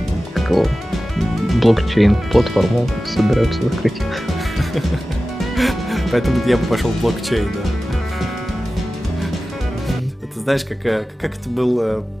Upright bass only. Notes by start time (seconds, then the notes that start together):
0.08 E2
0.25 muted upright bass stroke
0.36 C#2
0.53 muted upright bass stroke
0.64 B1
0.81 muted upright bass stroke
0.92 G#1
1.09 muted upright bass stroke
1.21 A1
1.37 muted upright bass stroke
1.49 B1
1.65 muted upright bass stroke
1.77 C#2
1.93 muted upright bass stroke
2.05 D2
2.21 muted upright bass stroke
2.33 E2
2.49 muted upright bass stroke
2.60 F#2
2.77 muted upright bass stroke
2.88 G#2
3.05 muted upright bass stroke
3.16 A2
3.33 muted upright bass stroke
3.44 E2
3.61 muted upright bass stroke
3.72 G#2
3.89 muted upright bass stroke
4.00 F#2
4.17 muted upright bass stroke
4.28 E2
4.45 muted upright bass stroke
4.56 E2
4.73 muted upright bass stroke
4.83 D2
5.00 muted upright bass stroke
5.12 B1
5.29 muted upright bass stroke
5.40 G#1
5.57 muted upright bass stroke
5.68 A1
5.85 muted upright bass stroke
5.96 B1
6.13 muted upright bass stroke
6.24 C#2
6.40 muted upright bass stroke
6.52 A1
6.69 muted upright bass stroke
6.81 A1
7.25 muted upright bass stroke
7.37 B1
7.53 muted upright bass stroke
7.65 C#2
7.81 muted upright bass stroke
7.93 D2
8.37 muted upright bass stroke
8.49 A1
8.94 muted upright bass stroke
9.05 E2
9.50 muted upright bass stroke
9.61 B1